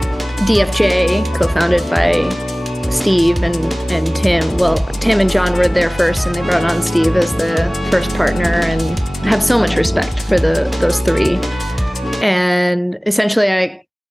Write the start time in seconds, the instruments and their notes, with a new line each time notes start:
Already playing: analog synth bass B1, analog synth pad D4 B4 A5 C#6, muted trumpet A4, impact
0.01 tine electric piano B3 D4 F#4 A4 C#5, kick, closed hi-hat, ride, shaker
0.10 tine electric piano B3 D4 F#4 A4 D5, snare
0.20 muted trumpet B4, snare, closed hi-hat, ride
0.29 cross-stick, snare
0.38 analog synth bass F#1, cross-stick, open hi-hat, ride, shaker
0.47 analog synth bass B1, snare, closed hi-hat
0.54 muted trumpet D5, kick, closed hi-hat, ride
0.64 ride
0.72 muted trumpet C#5, closed hi-hat, ride, shaker
0.79 tine electric piano B3 D4 F#4 A4, snare
0.84 tine electric piano C#5
0.90 snare, closed hi-hat, ride
0.99 cross-stick, shaker
1.08 analog synth bass D2, snare, open hi-hat, ride, shaker
1.25 muted trumpet B4, closed hi-hat, ride
1.34 shaker
1.43 muted trumpet C#5, kick, closed hi-hat, ride, shaker
1.60 muted trumpet C#5, snare, closed hi-hat, ride
1.67 tine electric piano B3 D4 F#4 A4, kick, snare
1.72 tine electric piano D5
1.77 muted trumpet E5, cross-stick, open hi-hat, ride, shaker
1.87 snare, closed hi-hat
1.96 analog synth bass B1, muted trumpet D5, kick, closed hi-hat, ride
2.13 closed hi-hat, ride, shaker
2.20 tine electric piano B3 D4 F#4 A4, snare
2.25 tine electric piano D5
2.30 snare, closed hi-hat, ride
2.40 shaker
2.48 open hi-hat, ride, shaker
2.58 ride
2.66 closed hi-hat, ride
2.75 shaker
2.82 tine electric piano B3 D4 F#4 A4 C#5, kick, closed hi-hat, ride, shaker
2.91 tine electric piano B3 D4 F#4 A4 D5, snare
3.00 snare, closed hi-hat, ride
3.10 cross-stick, snare
3.18 analog synth bass F#1, cross-stick, open hi-hat, ride, shaker
3.27 analog synth bass B1, snare, closed hi-hat
3.36 kick, closed hi-hat, ride
3.46 ride
3.54 closed hi-hat, ride, shaker
3.60 tine electric piano B3 D4 F#4 A4, snare, closed hi-hat
3.65 tine electric piano C#5
3.71 snare, closed hi-hat, ride
3.80 cross-stick, shaker
3.89 analog synth bass D2, open hi-hat, ride, shaker
4.06 closed hi-hat, ride
4.15 shaker
4.24 kick, closed hi-hat, ride, shaker
4.41 snare, closed hi-hat, ride
4.49 tine electric piano B3 D4 F#4 A4 D5, kick, snare, shaker
4.59 analog synth bass F#1, cross-stick, open hi-hat, ride, shaker
4.68 snare, closed hi-hat
4.76 analog synth bass F#1, analog synth pad A3 F#5 G#5 E6, kick, closed hi-hat, ride
4.94 closed hi-hat, ride, shaker
5.01 tine electric piano F#3 A3 C#4 E4, snare
5.05 tine electric piano G#4
5.11 muted trumpet A4, snare, closed hi-hat, ride
5.20 shaker
5.29 muted trumpet G#4, open hi-hat, ride, shaker
5.38 ride
5.46 muted trumpet A4, closed hi-hat, ride
5.55 shaker
5.63 tine electric piano F#3 A3 C#4 E4 G#4, kick, closed hi-hat, ride, shaker
5.72 tine electric piano F#3 A3 C#4 E4 A4, snare
5.81 muted trumpet B4, snare, closed hi-hat, ride
5.90 cross-stick, snare
5.98 analog synth bass C#2, cross-stick, open hi-hat, ride, shaker
6.08 analog synth bass F#1, snare, closed hi-hat
6.17 muted trumpet D#5, kick, closed hi-hat, ride
6.25 ride
6.34 muted trumpet C#5, closed hi-hat, ride, shaker
6.41 tine electric piano F#3 A3 C#4 E4, snare
6.46 tine electric piano G#4
6.51 snare, closed hi-hat, ride
6.61 cross-stick, shaker
6.69 analog synth bass A1, snare, open hi-hat, ride, shaker
6.86 muted trumpet B4, closed hi-hat, ride
6.96 shaker
7.04 muted trumpet C#5, kick, closed hi-hat, ride, shaker
7.22 muted trumpet C#5, snare, closed hi-hat, ride
7.29 tine electric piano F#3 A3 C#4 E4, kick, snare
7.33 tine electric piano A4
7.39 muted trumpet E5, cross-stick, open hi-hat, ride, shaker
7.48 snare, closed hi-hat
7.57 analog synth bass F#1, muted trumpet C#5, kick, closed hi-hat, ride
7.75 closed hi-hat, ride, shaker
7.81 tine electric piano F#3 A3 C#4 E4, snare
7.86 tine electric piano G#4
7.92 snare, closed hi-hat, ride
8.01 shaker
8.10 open hi-hat, ride, shaker
8.19 ride
8.27 closed hi-hat, ride
8.36 shaker
8.43 tine electric piano F#3 A3 C#4 E4 G#4, kick, snare, closed hi-hat, ride, shaker
8.52 tine electric piano F#3 A3 C#4 E4, snare, ride
8.62 snare, closed hi-hat, ride
8.71 cross-stick, snare
8.79 analog synth bass C#2, cross-stick, open hi-hat, ride, shaker
8.89 analog synth bass F#1, snare, closed hi-hat
8.97 kick, closed hi-hat, ride
9.06 ride, shaker
9.14 closed hi-hat, ride, shaker
9.22 tine electric piano F#3 A3 C#4 E4, cross-stick, snare
9.26 tine electric piano G#4
9.32 snare, closed hi-hat, ride
9.41 cross-stick, shaker
9.49 analog synth bass A1, open hi-hat, ride, shaker
9.67 closed hi-hat, ride
9.76 cross-stick, shaker
9.84 analog synth bass F#2, tine electric piano F#3 A3 C#4 E4 A4, kick, closed hi-hat, ride, shaker
9.93 tine electric piano F#3 A3 C#4 E4 A4, snare
10.02 analog synth bass G#1, snare, closed hi-hat, ride
10.11 kick, closed hi-hat, shaker
10.20 cross-stick, open hi-hat, ride, shaker
10.28 tine electric piano F#3 A3 C#4 E4 F#4, closed hi-hat, ride
10.37 analog synth bass B1, analog synth pad D4 B4 A5 C#6, kick, closed hi-hat, ride
10.55 closed hi-hat, ride, shaker
10.62 tine electric piano B3 D4 F#4 A4, snare
10.66 tine electric piano C#5
10.72 muted trumpet A4, snare, closed hi-hat, ride
10.82 shaker
10.89 muted trumpet G#4, open hi-hat, ride, shaker
11.00 ride
11.07 muted trumpet A4, closed hi-hat, ride
11.17 shaker
11.24 tine electric piano B3 D4 F#4 A4 C#5, kick, closed hi-hat, ride, shaker
11.33 tine electric piano B3 D4 F#4 A4 D5, snare
11.42 muted trumpet B4, snare, closed hi-hat, ride
11.52 cross-stick, snare
11.60 analog synth bass F#1, cross-stick, open hi-hat, ride, shaker
11.69 analog synth bass B1, snare, closed hi-hat
11.77 muted trumpet D5, kick, closed hi-hat, ride
11.87 ride
11.95 muted trumpet C#5, closed hi-hat, ride, shaker
12.02 tine electric piano B3 D4 F#4 A4, snare
12.07 tine electric piano C#5
12.13 snare, closed hi-hat, ride